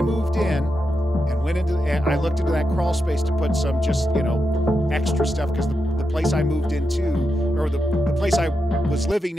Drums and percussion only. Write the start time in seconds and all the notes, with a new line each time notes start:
0.11 tambourine
0.36 high tom, tambourine
0.50 mid tom, tambourine
0.62 tambourine
0.88 tambourine
1.03 tambourine
1.14 high tom, tambourine
1.40 tambourine
1.54 tambourine
1.67 tambourine
1.93 high tom, tambourine
2.07 tambourine
2.19 tambourine
2.45 tambourine
2.59 tambourine
2.70 high tom, tambourine
2.97 tambourine
3.11 tambourine
3.24 tambourine
3.49 high tom, tambourine
3.62 tambourine
3.74 tambourine
3.89 mid tom
4.01 tambourine
4.15 mid tom, tambourine
4.27 high tom, tambourine
4.54 tambourine
4.67 mid tom, tambourine
4.80 tambourine
5.05 high tom, tambourine
5.19 tambourine
5.32 tambourine
5.58 high tom, tambourine
5.72 tambourine
5.85 tambourine
6.10 tambourine
6.24 tambourine
6.36 high tom, tambourine
6.62 tambourine
6.76 tambourine
6.89 tambourine
7.15 high tom, tambourine
7.29 tambourine
7.41 tambourine
7.67 tambourine
7.81 tambourine
7.93 high tom, tambourine
8.06 mid tom
8.20 tambourine
8.32 mid tom, tambourine
8.45 tambourine
8.71 high tom, tambourine
8.84 mid tom, tambourine
8.98 tambourine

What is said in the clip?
moved in and went into, eh, I looked into that crawl space to put some just, you know, extra stuff because the, the place I moved into, or the, the place I was living